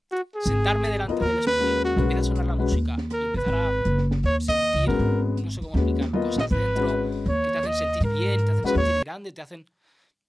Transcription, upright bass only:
0.46 1.04 G#1 medium
1.09 muted upright bass stroke soft
1.21 1.93 D#2 medium
1.97 2.69 B1 medium
2.72 3.31 D#2 medium
3.34 3.46 G1 medium
3.46 3.82 G#1 medium
3.85 4.21 F#1 medium
4.24 4.70 D#2 medium
4.74 4.86 C#2 medium
4.87 4.98 G1 medium
4.99 5.58 G#1 medium
5.61 muted upright bass stroke soft
5.74 6.33 D#2 medium
6.36 6.49 A#1 medium
6.51 7.22 G#1 medium
7.26 7.97 D#2 medium
8.00 8.59 G#2 medium
8.63 muted upright bass stroke soft
8.75 9.03 D#2 medium

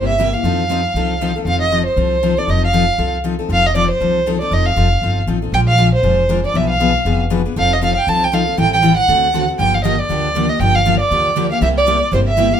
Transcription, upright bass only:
0.00 0.33 G1 medium
0.43 0.84 F2 medium
0.94 1.35 C2 medium
1.45 1.86 F1 medium
1.96 2.37 C2 medium
2.47 2.88 F1 medium
2.98 3.39 C2 medium
3.49 3.90 F1 medium
4.01 4.41 C2 medium
4.51 4.71 F1 medium
4.76 4.98 F1 medium
5.02 5.23 G1 medium
5.27 5.49 A1 medium
5.52 5.93 A#1 medium
6.03 6.44 F1 medium
6.54 6.95 B1 medium
7.05 7.46 F1 medium
7.56 7.97 F1 medium
8.07 8.47 C2 medium
8.58 8.98 A1 medium
9.08 9.49 D2 medium
9.59 9.99 G1 medium
10.10 10.50 D2 medium
10.60 11.00 G1 medium
11.11 11.51 D2 medium
11.61 12.02 C2 medium
12.12 12.52 G1 medium

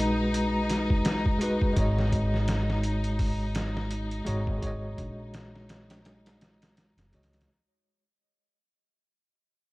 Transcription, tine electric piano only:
0.00 1.39 G#3 loud
0.00 1.41 F#4 medium
0.00 1.43 B4 loud
1.39 1.72 G#3 medium
1.39 1.73 F#4 medium
1.43 1.74 B4 medium
1.73 4.21 G#3 medium
1.73 4.23 F#4 medium
1.79 4.24 C#5 medium
1.79 4.25 D#5 medium
4.25 4.57 G#3 loud
4.25 4.59 F#4 medium
4.25 4.59 C#5 medium
4.29 4.60 D#5 loud
4.58 7.07 G#3 medium
4.58 7.08 F#4 medium
4.64 7.10 C#5 medium
4.64 7.11 D#5 loud
7.11 7.44 G#3 medium
7.11 7.45 F#4 medium
7.11 7.45 C#5 medium
7.15 7.46 D#5 medium

